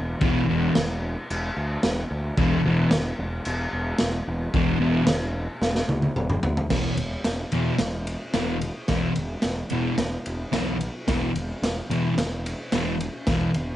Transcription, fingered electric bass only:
0.00 0.14 E1 loud
0.22 0.41 E1 medium
0.48 0.68 E1 medium
0.76 1.15 E1 medium
1.30 1.50 E1 loud
1.57 1.76 D2 medium
1.84 2.03 E1 medium
2.11 2.30 D2 loud
2.38 2.57 E1 medium
2.65 2.84 E1 medium
2.92 3.12 E1 medium
3.19 3.38 E1 medium
3.46 3.65 E1 loud
3.73 3.92 E1 medium
4.01 4.20 E1 medium
4.28 4.47 E1 medium
4.54 4.73 E1 loud
4.81 5.00 E1 medium
5.07 5.46 E1 loud
5.61 5.81 E1 loud
5.88 6.08 D2 medium
6.16 6.35 E1 medium
6.43 6.63 D2 medium
6.71 6.88 E1 medium
6.97 7.15 E1 medium
7.26 7.43 E1 medium
7.52 7.70 E2 medium
7.79 8.14 E1 medium
8.34 8.69 E1 medium
8.89 9.06 E1 medium
9.16 9.34 E1 medium
9.44 9.61 E1 medium
9.71 9.88 E1 medium
9.98 10.16 E1 loud
10.27 10.44 E1 medium
10.53 10.88 B1 medium
11.08 11.25 E1 medium
11.35 11.52 E1 medium
11.62 11.80 E1 medium
11.89 12.07 E2 medium
12.18 12.53 E1 medium
12.73 13.07 E1 medium
13.27 13.45 E1 medium
13.54 13.72 E1 medium

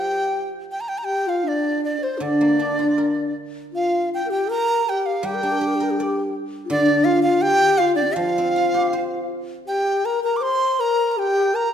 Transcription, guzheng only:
0.00 1.45 F3 medium
2.20 4.49 D3 medium
2.41 3.93 A#3 soft
2.59 4.12 D4 soft
2.79 4.31 F4 soft
2.98 4.50 A#4 soft
5.23 7.43 G3 medium
5.43 6.89 D4 soft
5.61 7.07 G4 soft
5.80 7.25 A#4 soft
6.00 7.45 D5 soft
6.70 8.92 D3 medium
8.16 10.42 F3 medium
8.38 9.88 C4 soft
8.56 10.06 F4 soft
8.74 10.25 G4 soft
8.93 10.43 C5 soft

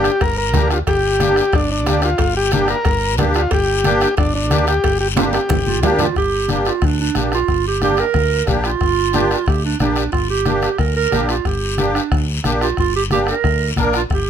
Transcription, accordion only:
0.00 0.10 A#3 medium
0.00 0.11 D4 medium
0.00 0.11 G4 medium
0.54 0.77 A#3 medium
0.54 0.77 D4 medium
0.54 0.78 G4 medium
1.20 1.43 A#3 medium
1.20 1.43 D4 medium
1.20 1.43 G4 medium
1.86 2.09 A#3 medium
1.86 2.09 D4 medium
1.86 2.10 G4 medium
2.52 2.75 A#3 medium
2.52 2.76 D4 medium
2.52 2.76 G4 medium
3.17 3.41 A#3 medium
3.17 3.42 D4 medium
3.17 3.42 G4 medium
3.85 4.08 A#3 medium
3.85 4.08 D4 medium
3.85 4.08 G4 loud
4.50 4.74 A#3 medium
4.50 4.74 D4 medium
4.50 4.74 G4 medium
5.16 5.40 A#3 medium
5.16 5.40 D4 medium
5.16 5.40 G4 medium
5.82 6.06 A#3 medium
5.82 6.06 D4 medium
5.82 6.06 G4 loud
6.49 6.72 A#3 medium
6.49 6.72 D4 medium
6.49 6.73 G4 medium
7.15 7.38 A#3 medium
7.15 7.39 D4 medium
7.15 7.38 G4 medium
7.82 8.05 A#3 medium
7.82 8.05 D4 medium
7.82 8.05 G4 medium
8.46 8.70 A#3 medium
8.46 8.70 D4 medium
8.46 8.71 G4 medium
9.13 9.36 A#3 medium
9.13 9.37 D4 medium
9.13 9.37 G4 medium
9.80 10.03 A#3 medium
9.80 10.03 D4 medium
9.80 10.04 G4 medium
10.46 10.69 A#3 medium
10.46 10.69 D4 medium
10.46 10.69 G4 medium
11.11 11.35 A#3 medium
11.11 11.35 D4 medium
11.11 11.35 G4 medium
11.78 12.01 A#3 medium
11.78 12.01 D4 medium
11.78 12.02 G4 medium
12.44 12.68 A#3 medium
12.44 12.68 D4 medium
12.44 12.68 G4 medium
13.12 13.35 A#3 medium
13.12 13.35 D4 medium
13.12 13.35 G4 medium
13.77 14.00 A#3 medium
13.77 14.01 D4 medium
13.77 14.01 A#4 medium

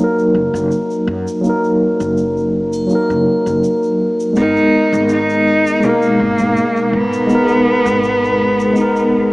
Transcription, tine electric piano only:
0.00 1.41 F#3 medium
0.00 1.43 A#3 medium
0.00 1.47 D#4 medium
0.00 0.04 A#4 loud
0.00 1.43 A#4 loud
1.41 2.85 F#3 medium
1.41 2.86 A#3 medium
1.47 2.88 D#4 medium
1.47 2.89 A#4 loud
2.87 4.31 F#3 medium
2.87 4.32 A#3 medium
2.92 4.34 D#4 medium
2.92 4.35 A#4 loud
4.33 5.77 G#3 medium
4.33 5.79 B3 medium
4.39 5.80 D#4 medium
4.39 5.81 A#4 loud
5.80 7.25 B2 medium
5.80 7.24 G#3 medium
5.86 7.27 D#4 medium
5.86 7.28 A#4 loud
7.27 8.70 G#3 medium
7.27 8.72 B3 medium
7.33 8.73 D#4 medium
7.33 8.75 A#4 loud
8.73 9.33 G#3 medium
8.73 9.33 B3 medium
8.79 9.33 D#4 medium
8.79 9.33 A#4 loud

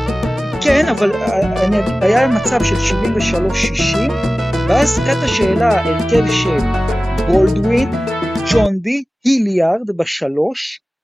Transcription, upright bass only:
0.00 0.19 B1 medium
0.24 0.52 B2 loud
0.53 0.67 E2 medium
0.68 1.37 D2 medium
1.43 1.84 A1 loud
1.87 2.56 E1 medium
2.61 3.02 G1 loud
3.05 3.74 F#1 medium
3.79 4.20 C#2 loud
4.23 4.92 B1 medium
4.97 5.25 B2 loud
5.26 5.40 F#2 medium
5.41 6.10 E2 loud
6.15 6.56 B1 loud
6.60 7.28 F#1 loud
7.33 7.74 B1 loud
7.78 8.46 E2 medium
8.51 8.66 B1 loud

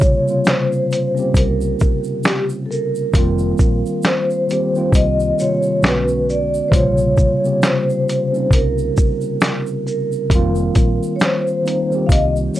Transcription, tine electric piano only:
0.00 3.16 C3 loud
0.00 0.26 C#3 loud
0.00 0.27 G3 medium
0.00 0.28 A#3 medium
0.00 0.30 F4 loud
0.26 0.81 C#3 medium
0.26 0.82 G3 medium
0.26 0.82 A#3 medium
0.26 0.83 C4 medium
0.30 0.84 F4 medium
1.15 2.27 G3 medium
1.15 2.27 A#3 medium
1.15 2.28 C4 medium
1.15 2.26 C#4 medium
1.19 2.28 G4 medium
3.14 4.00 D#3 medium
3.14 4.01 G3 medium
3.14 4.01 A#3 loud
3.14 4.02 C4 medium
3.18 4.02 F4 loud
4.48 4.65 D#3 medium
4.48 4.65 G3 medium
4.48 4.66 A#3 medium
4.48 4.66 C4 medium
4.52 4.67 G4 medium
4.73 5.16 D#3 medium
4.73 5.17 G3 medium
4.73 5.18 A#3 medium
4.73 5.18 C4 medium
4.78 5.19 F4 medium
5.37 5.84 C3 medium
5.37 5.82 D#3 medium
5.37 5.83 G3 medium
5.37 5.84 A#3 medium
5.42 5.85 F4 medium
5.82 6.57 D3 medium
5.82 6.58 G#3 medium
5.82 6.59 B3 medium
5.82 6.59 C#4 medium
5.87 6.60 F#4 loud
6.70 7.16 C3 medium
6.70 7.14 C#3 loud
6.70 7.15 G3 loud
6.70 7.16 A#3 medium
6.75 7.17 F4 loud
7.41 7.97 C#3 medium
7.41 7.98 G3 medium
7.41 7.99 A#3 medium
7.41 7.99 C4 medium
7.46 8.00 G4 medium
8.32 9.44 G3 medium
8.32 9.44 A#3 medium
8.32 9.45 C4 medium
8.32 9.43 C#4 medium
8.37 9.45 D#4 medium
10.30 11.17 D#3 loud
10.30 11.17 G3 medium
10.30 10.39 G#3 medium
10.30 11.18 C4 loud
10.35 11.21 A#3 loud
10.35 11.19 F4 loud
11.62 11.80 D#3 medium
11.62 11.81 G3 medium
11.62 11.81 A#3 medium
11.62 11.82 C4 medium
11.67 11.83 D#4 medium
11.90 12.33 D#3 medium
11.90 12.34 G3 medium
11.90 12.34 A#3 medium
11.90 12.35 C4 medium
11.95 12.36 G4 medium
12.54 12.60 D#3 medium
12.54 12.60 G3 medium

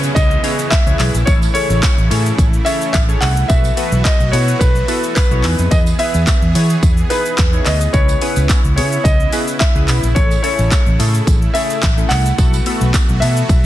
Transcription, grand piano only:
0.15 0.73 D#5 loud
0.70 1.28 E5 loud
1.26 1.32 C#5 loud
1.54 2.06 C#5 loud
2.65 2.91 E5 loud
2.93 2.99 E5 loud
3.21 3.50 F#5 loud
3.48 4.06 E5 loud
4.04 4.33 D#5 loud
4.32 4.61 C#5 loud
4.59 5.14 B4 loud
5.15 5.73 B4 loud
5.71 5.77 D#5 loud
5.99 7.14 E5 loud
7.10 7.68 B4 loud
7.65 7.94 D#5 medium
7.93 8.75 C#5 loud
8.76 9.05 C#5 medium
9.04 9.62 D#5 loud
9.60 10.17 E5 loud
10.15 10.41 C#5 loud
10.43 10.95 C#5 loud
11.54 12.12 E5 loud
12.09 13.24 F#5 loud
13.20 13.65 E5 loud

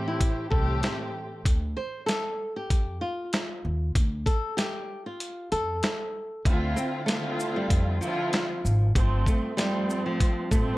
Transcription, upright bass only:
0.52 0.79 C2 medium
1.46 1.73 D2 loud
2.71 2.98 F2 medium
3.65 3.92 D#2 medium
3.96 4.23 D2 loud
5.52 5.79 F2 medium
6.46 6.73 D2 loud
7.71 7.98 F2 loud
8.65 8.92 G#1 loud
8.96 9.23 G1 loud
10.52 10.77 A1 medium

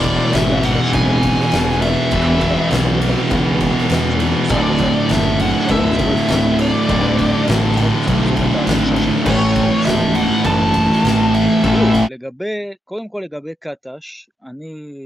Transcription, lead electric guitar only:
0.00 0.35 D5 medium
0.35 0.62 E5 medium
0.65 0.94 F#5 loud
0.94 1.79 G#5 loud
1.82 2.67 E5 medium
4.51 5.11 D5 loud
5.12 5.39 E5 loud
5.41 5.71 F#5 loud
5.71 6.55 E5 loud
6.60 7.45 D5 medium
9.26 9.85 C#5 medium
9.85 10.13 E5 loud
10.16 10.45 F#5 loud
10.46 11.38 A5 loud
11.34 12.09 E5 medium

